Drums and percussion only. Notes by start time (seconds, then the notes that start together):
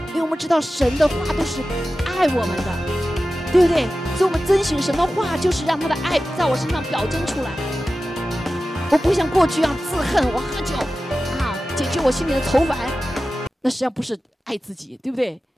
0.08 closed hi-hat
0.81 kick, closed hi-hat, crash, tambourine
0.96 closed hi-hat, tambourine
1.10 closed hi-hat
1.25 closed hi-hat, tambourine
1.40 snare, closed hi-hat, tambourine
1.55 closed hi-hat, tambourine
1.70 open hi-hat
1.84 closed hi-hat, tambourine
1.99 kick, closed hi-hat, tambourine
2.13 closed hi-hat, tambourine
2.28 closed hi-hat
2.43 closed hi-hat, tambourine
2.57 snare, closed hi-hat, tambourine
2.72 closed hi-hat, tambourine
2.87 open hi-hat
3.02 closed hi-hat, tambourine
3.16 kick, closed hi-hat, tambourine
3.31 closed hi-hat, tambourine
3.47 closed hi-hat
3.60 closed hi-hat, tambourine
3.75 snare, closed hi-hat, tambourine
3.90 closed hi-hat, tambourine
4.05 open hi-hat
4.19 closed hi-hat, tambourine
4.34 kick, closed hi-hat, tambourine
4.49 closed hi-hat, tambourine
4.64 closed hi-hat
4.78 closed hi-hat, tambourine
4.93 snare, closed hi-hat, tambourine
5.08 closed hi-hat, tambourine
5.22 open hi-hat
5.37 closed hi-hat, tambourine
5.51 kick, closed hi-hat, tambourine
5.66 closed hi-hat, tambourine
5.81 closed hi-hat
5.95 closed hi-hat, tambourine
6.10 snare, closed hi-hat, tambourine
6.25 closed hi-hat, tambourine
6.39 open hi-hat
6.54 closed hi-hat, tambourine
6.69 kick, closed hi-hat, tambourine
6.84 closed hi-hat, tambourine
6.98 closed hi-hat
7.13 closed hi-hat, tambourine
7.28 snare, closed hi-hat, tambourine
7.43 closed hi-hat, tambourine
7.57 open hi-hat
7.72 closed hi-hat, tambourine
7.87 kick, closed hi-hat, tambourine
8.02 closed hi-hat, tambourine
8.16 closed hi-hat
8.31 closed hi-hat, tambourine
8.46 snare, closed hi-hat, tambourine
8.61 closed hi-hat, tambourine
8.75 open hi-hat
8.90 closed hi-hat, tambourine
9.04 kick, closed hi-hat, tambourine
9.19 closed hi-hat, tambourine
9.35 closed hi-hat
9.49 closed hi-hat, tambourine
9.63 snare, closed hi-hat, tambourine
9.78 closed hi-hat, tambourine
9.93 open hi-hat
10.08 closed hi-hat, tambourine
10.22 kick, closed hi-hat, tambourine
10.37 closed hi-hat, tambourine
10.52 closed hi-hat
10.66 closed hi-hat, tambourine
10.81 snare, clap, closed hi-hat, tambourine
10.96 closed hi-hat, tambourine
11.11 open hi-hat
11.25 closed hi-hat, tambourine
11.40 kick, closed hi-hat, tambourine
11.54 closed hi-hat, tambourine
11.69 closed hi-hat
11.83 closed hi-hat, tambourine
11.99 snare, clap, closed hi-hat
12.13 closed hi-hat, tambourine
12.29 open hi-hat
12.42 closed hi-hat, tambourine
12.58 kick, closed hi-hat, tambourine
12.73 closed hi-hat, tambourine
12.88 closed hi-hat
13.01 closed hi-hat, tambourine
13.17 snare, clap, closed hi-hat
13.31 closed hi-hat, tambourine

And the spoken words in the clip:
因为我们知道神的话都是爱我们的，对不对？所以，我们遵循神的话，就是让他的爱在我身上表征出来。我不会像过去一样自恨，我喝酒啊，解决我心里的愁烦，那实际上不是爱自己，对不对？